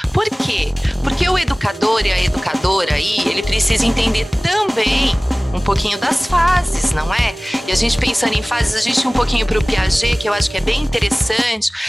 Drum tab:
HH |o---o---o---o-x-o---o---o---o---|o---o-x-o---o---o---o-x-o---o---|o---o---o---o-x-o---o-o-o-o-o---|o---o-x-o---ooooo---o-o-----o---|
SD |------o-o-o-----------o-o-------|--------o-o---------o---o-------|------o-o-o---------o-o-o-o-----|--------o-o-ooooo-----o---------|
BD |o-----------------o-------o-----|o-----------------o-------o-----|o-----------------o-------------|o-----------------o-------------|

HH |o---o---o---o-x-o---o---o---o---|o---o-x-o---o---o---o-x-o---o---|o---o---o---o---o-x-o---o---o---|o-o---o-o---o---o-x-o---o---o-o-|
SD |------o-o-o-----------o-o-------|--------o-o---------o---o-------|------o-o-o-o-o---------o-------|--------------o---------o-----o-|
BD |o-----------------o-------o-----|o-----------------o-------o-----|o---------------------o---o-o---|--o-----o-------------o---o-----|